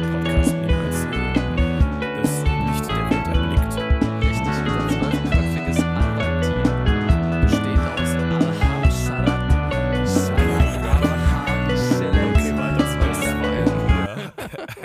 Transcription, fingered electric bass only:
\new Staff \with { instrumentName = "Fingered electric bass" } { \clef bass \time 4/4 \key e \mixolydian \tempo 4 = 136 e,4 e8. e,8 r16 b,,8. e,8. | d,8 r8 d8. d,8 r16 a,,8. e,8. | a,,8 r8 a,8. cis,16 d,8 a,,8. d,8. | e,8 r16 e,8. a,8 e,8. b,,8. gis,8 |
e,8. gis,8. e,16 r16 e,8. e8 r16 cis8 | b,,8 r16 b,,8. d,8 b,,8. fis,8. e,8 | b,,8. e,8. b,,16 r16 b,,8. b,8 r16 gis,8 | d,8 r16 d,8. fis,8 d,8. a,,8. fis,8 | }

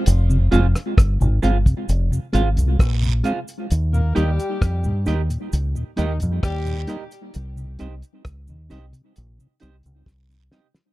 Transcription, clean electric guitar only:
\new Staff \with { instrumentName = "Clean electric guitar" } { \time 4/4 \key f \minor \tempo 4 = 66 r8 <f' aes' c'' f''>8 r8 <f' aes' c'' f''>8 r8 <f' aes' c'' f''>8 r8 <f' aes' c'' f''>8 | r8 <ees' g' bes' ees''>8 r8 <ees' g' bes' ees''>8 r8 <ees' g' bes' ees''>8 r8 <ees' g' bes' ees''>8 | r8 <ees' g' c'' ees''>8 r8 <ees' g' c'' ees''>8 r8 <ees' g' c'' ees''>8 r8 <ees' g' c'' ees''>8 | }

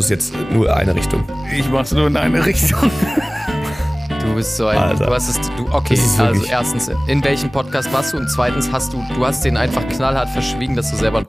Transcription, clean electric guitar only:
\new Staff \with { instrumentName = "Clean electric guitar" } { \time 4/4 \key g \major \tempo 4 = 192 r4 <b d' g'>8 r4. <b d' g'>8 r8 | r4 <b d' g'>8 r4. <b d' g'>8 r8 | r4 <a d' fis'>8 r4. <a d' a'>8 r8 | r4 <a d' fis'>8 r4. <a d' fis'>8 r8 |
r4 <b d' g'>8 r4. <b d' fis'>8 r8 | r4 <b d' g'>8 r4. <b d' g'>8 r8 | r4 <b d' e'>8 r4. <b d' g'>8 r8 | r4 <b d' g'>8 r4. <b d' e'>8 r8 |
r4 <b d' g'>8 r4. <b d' g'>8 r8 | }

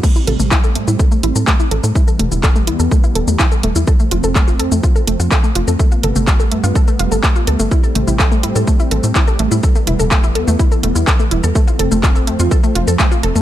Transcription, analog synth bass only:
\new Staff \with { instrumentName = "Analog synth bass" } { \clef bass \time 4/4 \key a \minor \tempo 4 = 125 r8 a,,16 a,,8. a,16 a,16 r8 a,,16 a,16 r8 a,,16 a,16 | r8 e,,16 e,,8. e,16 e,16 r8 e,,16 e,16 r8 e,,16 e,16 | r8 f,,16 f,,8. f,16 f,16 r8 f,,16 f,16 r8 f,,16 f,16 | r8 g,,16 g,,8. g,16 g,16 r8 f,,16 g,,16 r8 d,16 g,,16 |
r8 a,,16 a,,8. a,16 a,16 r8 a,,16 a,16 r8 a,,16 a,16 | r8 e,,16 e,,8. e,16 e,16 r8 e,,16 e,16 r8 e,,16 e,16 | r8 f,,16 f,,8. f,16 f,16 r8 f,,16 f,16 r8 f,,16 f,16 | }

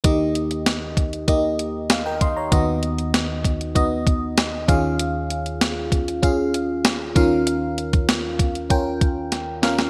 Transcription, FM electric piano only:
<<
  \new Staff \with { instrumentName = "FM electric piano" } { \time 4/4 \key ees \mixolydian \tempo 4 = 97 << { r2. f''16 <bes' g''>16 <ees'' c'''>16 <des'' bes''>16~ | <des'' bes''>16 r2. r8. | r1 | r1 | } \\ { <bes ees' g' ees''>4. r8 <bes ees' g' ees''>4 r4 | <b dis' fis' dis''>4. r8 <b dis' fis' dis''>4 r8 <des' f' aes' f''>8~ | <des' f' aes' f''>4 r4 <des' f' aes' f''>4 r8 <des' f' bes' f''>8~ | <des' f' bes' f''>4 r4 <des' f' bes' g''>4 r8 <des' f' bes' f''>8 | } >> }
  \new Staff \with { instrumentName = "FM electric piano" } { \clef bass \time 4/4 \key ees \mixolydian <ees, ees>1 | <dis, dis>2.~ <dis, dis>8 <ees, ees>8~ | <ees, ees>2.~ <ees, ees>8 <ees, ees>8~ | <ees, ees>2.~ <ees, ees>8 r8 | }
>>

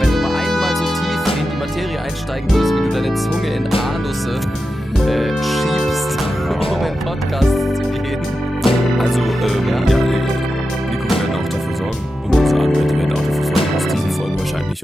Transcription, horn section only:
\new Staff \with { instrumentName = "Horn section" } { \time 6/8 \key g \major \tempo 4. = 49 << { b'4. gis'4 r8 | a'8 g'4 b'4 r8 | c''2~ c''8 r8 | r2. |
r2. | r2. | } \\ { <d' gis'>4. <b d'>4. | <cis' e'>8 <cis' e'>4 <e' g'>4. | <fis' a'>2~ <fis' a'>8 r8 | r2. |
r2. | r2. | } >> }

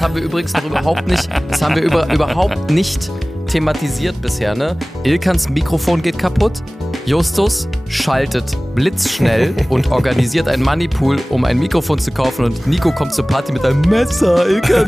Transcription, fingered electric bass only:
\new Staff \with { instrumentName = "Fingered electric bass" } { \clef bass \time 4/4 \key e \mixolydian \tempo 4 = 113 fis,,8 r16 fis,16 r16 fis,,16 fis,8 e,8 cis,8 fis,16 r16 fis,,16 cis,16 | fis,,8 r16 fis,16 r16 fis,,16 fis,8 r16 fis,16 r16 gis,,16 r16 gis,,16 ais,,16 b,,16 | e,,8 r16 e,16 r16 e,,16 e,8 d,8 cis,8 e,16 r16 e,,16 b,,16 | e,,8 r16 e,16 r16 e,,16 e,8 r16 e,16 r16 a,,16 r16 a,,16 b,,16 cis,16 |
fis,,8 r16 fis,16 r16 fis,,16 fis,8 e,8 cis,8 fis,16 r16 fis,,16 cis,16 | fis,,8 r16 fis,16 r16 fis,,16 fis,8 r16 fis,16 r16 gis,,16 r16 gis,,16 ais,,16 b,,16 | e,,8 r16 e,,16 r8 fis,,8 r16 e,,16 e,8 r8 b,,8 | }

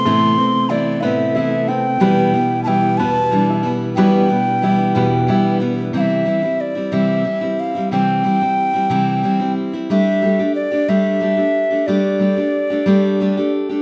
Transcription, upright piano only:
\new Staff \with { instrumentName = "Upright piano" } { \time 6/8 \key c \major \tempo 4. = 61 <a c' e'>8 c'8 e'8 b'8 e'8 c'8 | <g b'>8 b8 e'8 b'8 d'16 e'16 b8 | <g b'>8 b8 e'8 b'8 e'8 b8 | r2. |
r2. | r2. | r2. | }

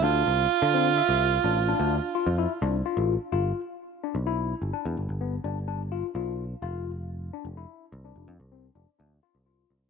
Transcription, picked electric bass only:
\new Staff \with { instrumentName = "Picked electric bass" } { \clef bass \time 7/4 \key g \mixolydian \tempo 4 = 127 d,8 c,8 r16 d4 c,8. a,,8. d,8 r8 f,8 r16 c,8 r16 a,,8 r16 | g,,8 r4 r16 b,,4 g,,16 r16 e,16 g,,16 g,,8. g,,4. b,,4 | f,,4.~ f,,16 f,,8 r8 c,8 f,,16 f,16 c,8. f,,16 r16 d,8 r16 c,8. c,8 | }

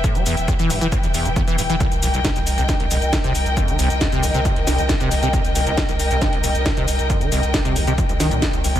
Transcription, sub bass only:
\new Staff \with { instrumentName = "Sub bass" } { \clef bass \time 4/4 \key c \lydian \tempo 4 = 136 r16 e,,16 e,,16 e,,16 r16 e,,16 e,,16 e,,16 r16 e,,16 e,,16 e,,16 r16 e,,16 e,,16 e,,16 | r16 c,16 c,16 c,16 r16 c,16 c,16 c,16 r16 c,16 c,16 c,16 r16 c,16 c,16 c,16 | r16 c,16 c,16 c,16 r16 c,16 c,16 c,16 r16 c,16 c,16 c,16 r16 c,16 c,16 c,16 | r16 c,16 c,16 c,16 r16 c,16 c,16 c,16 r16 c,16 c,16 c,16 r16 c,16 c,16 c,16 |
r16 c,16 c,16 c,16 r16 c,16 c,16 c,16 r16 c,16 c,16 c,16 r16 c,16 c,16 c,16 | }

